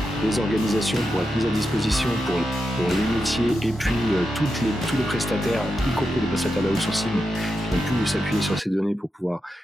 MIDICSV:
0, 0, Header, 1, 4, 480
1, 0, Start_track
1, 0, Key_signature, -1, "minor"
1, 0, Tempo, 967742
1, 1912, Time_signature, 4, 2, 24, 8
1, 4262, End_track
2, 0, Start_track
2, 0, Title_t, "Distorted electric guitar"
2, 0, Program_c, 0, 30
2, 0, Note_on_c, 0, 43, 106
2, 0, Note_on_c, 0, 50, 120
2, 0, Note_on_c, 0, 55, 120
2, 463, Note_off_c, 0, 43, 0
2, 465, Note_off_c, 0, 50, 0
2, 466, Note_off_c, 0, 55, 0
2, 468, Note_on_c, 0, 38, 91
2, 469, Note_on_c, 0, 45, 95
2, 471, Note_on_c, 0, 50, 110
2, 945, Note_off_c, 0, 38, 0
2, 945, Note_off_c, 0, 45, 0
2, 946, Note_off_c, 0, 50, 0
2, 950, Note_on_c, 0, 48, 88
2, 953, Note_on_c, 0, 55, 87
2, 956, Note_on_c, 0, 60, 100
2, 1426, Note_off_c, 0, 48, 0
2, 1427, Note_off_c, 0, 55, 0
2, 1429, Note_off_c, 0, 60, 0
2, 1433, Note_on_c, 0, 38, 107
2, 1435, Note_on_c, 0, 45, 117
2, 1437, Note_on_c, 0, 50, 110
2, 1722, Note_off_c, 0, 38, 0
2, 1723, Note_off_c, 0, 45, 0
2, 1723, Note_off_c, 0, 50, 0
2, 1730, Note_on_c, 0, 38, 72
2, 1731, Note_on_c, 0, 45, 83
2, 1876, Note_off_c, 0, 38, 0
2, 1876, Note_off_c, 0, 45, 0
2, 1917, Note_on_c, 0, 38, 101
2, 1919, Note_on_c, 0, 45, 116
2, 1919, Note_on_c, 0, 50, 122
2, 2389, Note_off_c, 0, 38, 0
2, 2390, Note_off_c, 0, 45, 0
2, 2390, Note_off_c, 0, 50, 0
2, 2392, Note_on_c, 0, 44, 93
2, 2395, Note_on_c, 0, 51, 109
2, 2397, Note_on_c, 0, 56, 97
2, 2867, Note_off_c, 0, 44, 0
2, 2868, Note_off_c, 0, 51, 0
2, 2869, Note_off_c, 0, 56, 0
2, 2872, Note_on_c, 0, 41, 90
2, 2875, Note_on_c, 0, 48, 77
2, 2876, Note_on_c, 0, 53, 97
2, 3346, Note_off_c, 0, 41, 0
2, 3348, Note_off_c, 0, 48, 0
2, 3348, Note_off_c, 0, 53, 0
2, 3349, Note_on_c, 0, 45, 106
2, 3353, Note_on_c, 0, 52, 101
2, 3355, Note_on_c, 0, 57, 122
2, 3825, Note_off_c, 0, 45, 0
2, 3826, Note_off_c, 0, 52, 0
2, 3828, Note_off_c, 0, 57, 0
2, 3831, Note_on_c, 0, 43, 104
2, 3834, Note_on_c, 0, 50, 113
2, 3836, Note_on_c, 0, 55, 116
2, 4262, Note_off_c, 0, 43, 0
2, 4262, Note_off_c, 0, 50, 0
2, 4262, Note_off_c, 0, 55, 0
2, 4262, End_track
3, 0, Start_track
3, 0, Title_t, "Picked electric bass"
3, 0, Program_c, 1, 34
3, 0, Note_on_c, 1, 31, 106
3, 449, Note_off_c, 1, 31, 0
3, 467, Note_on_c, 1, 26, 112
3, 930, Note_off_c, 1, 26, 0
3, 946, Note_on_c, 1, 36, 106
3, 1409, Note_off_c, 1, 36, 0
3, 1425, Note_on_c, 1, 26, 99
3, 1707, Note_off_c, 1, 26, 0
3, 1725, Note_on_c, 1, 26, 90
3, 1897, Note_off_c, 1, 26, 0
3, 1910, Note_on_c, 1, 26, 114
3, 2371, Note_off_c, 1, 26, 0
3, 2388, Note_on_c, 1, 32, 115
3, 2850, Note_off_c, 1, 32, 0
3, 2869, Note_on_c, 1, 29, 115
3, 3330, Note_off_c, 1, 29, 0
3, 3350, Note_on_c, 1, 33, 102
3, 3810, Note_off_c, 1, 33, 0
3, 3829, Note_on_c, 1, 31, 107
3, 4262, Note_off_c, 1, 31, 0
3, 4262, End_track
4, 0, Start_track
4, 0, Title_t, "Drums"
4, 285, Note_on_c, 9, 46, 75
4, 334, Note_off_c, 9, 46, 0
4, 467, Note_on_c, 9, 46, 93
4, 478, Note_on_c, 9, 38, 126
4, 517, Note_off_c, 9, 46, 0
4, 527, Note_off_c, 9, 38, 0
4, 769, Note_on_c, 9, 46, 68
4, 819, Note_off_c, 9, 46, 0
4, 949, Note_on_c, 9, 36, 110
4, 953, Note_on_c, 9, 46, 95
4, 999, Note_off_c, 9, 36, 0
4, 1003, Note_off_c, 9, 46, 0
4, 1251, Note_on_c, 9, 46, 67
4, 1300, Note_off_c, 9, 46, 0
4, 1434, Note_on_c, 9, 46, 92
4, 1444, Note_on_c, 9, 38, 125
4, 1483, Note_off_c, 9, 46, 0
4, 1494, Note_off_c, 9, 38, 0
4, 1730, Note_on_c, 9, 46, 76
4, 1780, Note_off_c, 9, 46, 0
4, 1910, Note_on_c, 9, 36, 109
4, 1910, Note_on_c, 9, 46, 84
4, 1960, Note_off_c, 9, 36, 0
4, 1960, Note_off_c, 9, 46, 0
4, 2210, Note_on_c, 9, 46, 63
4, 2260, Note_off_c, 9, 46, 0
4, 2388, Note_on_c, 9, 46, 89
4, 2398, Note_on_c, 9, 38, 122
4, 2437, Note_off_c, 9, 46, 0
4, 2448, Note_off_c, 9, 38, 0
4, 2688, Note_on_c, 9, 46, 63
4, 2737, Note_off_c, 9, 46, 0
4, 2870, Note_on_c, 9, 36, 124
4, 2870, Note_on_c, 9, 46, 84
4, 2919, Note_off_c, 9, 36, 0
4, 2919, Note_off_c, 9, 46, 0
4, 3167, Note_on_c, 9, 46, 69
4, 3216, Note_off_c, 9, 46, 0
4, 3348, Note_on_c, 9, 46, 92
4, 3359, Note_on_c, 9, 38, 109
4, 3398, Note_off_c, 9, 46, 0
4, 3408, Note_off_c, 9, 38, 0
4, 3646, Note_on_c, 9, 46, 71
4, 3696, Note_off_c, 9, 46, 0
4, 3749, Note_on_c, 9, 38, 38
4, 3799, Note_off_c, 9, 38, 0
4, 3827, Note_on_c, 9, 46, 89
4, 3829, Note_on_c, 9, 36, 111
4, 3877, Note_off_c, 9, 46, 0
4, 3879, Note_off_c, 9, 36, 0
4, 4127, Note_on_c, 9, 46, 65
4, 4176, Note_off_c, 9, 46, 0
4, 4262, End_track
0, 0, End_of_file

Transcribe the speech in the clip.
des organisations pour être mises à disposition pour pour les métiers et puis euh, toutes les, tous les prestataires, y compris les prestataires d'outsourcing, qui ont pu s'appuyer sur ces données pour pouvoir